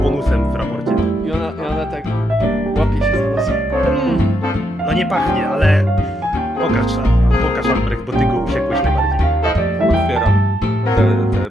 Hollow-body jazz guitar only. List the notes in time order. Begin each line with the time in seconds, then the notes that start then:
Already playing: G#2 F#3 C4 F4
0.26 C3 E3 A#3 D4
0.61 C3 E3 A#3 D4
0.97 F3 A3 E4 G4
1.33 F3 A3 E4 G4
1.69 F3 A3 E4 G4
2.06 F3 A3 E4 G4
2.41 E3 A#3 D4 G4
2.76 E3 A#3 D4 G4
3.11 A2 G3 C#4 F4
3.47 A2 G3 C#4 F4
3.83 D3 A3 C4 F4
4.19 D3 A3 C4 F4
4.54 D3 A3 C4 F4
4.90 D3 A3 C4 F4
5.26 D#3 G3 C#4 F4
5.62 D#3 G3 C#4 F4
5.97 D#3 G3 C#4 F4
6.34 D#3 G3 C#4 F4
6.68 G#3 C4 F4 A#4
7.04 G#3 C4 F4 A#4
7.39 G#3 C4 F4 A#4
7.74 G#3 C4 F4 A#4
8.12 D#3 C#4 F4 G4
8.48 D#3 C#4 F4 G4
8.85 D#3 C#4 F4 G4
9.19 D#3 C#4 F4 G4
9.56 F3 A3 E4 G4
9.92 F3 A3 E4 G4
10.26 F3 A3 E4 G4
10.62 F3 A3 E4 G4
10.98 G#2 F#3 C4 F4
11.33 G#2 F#3 C4 F4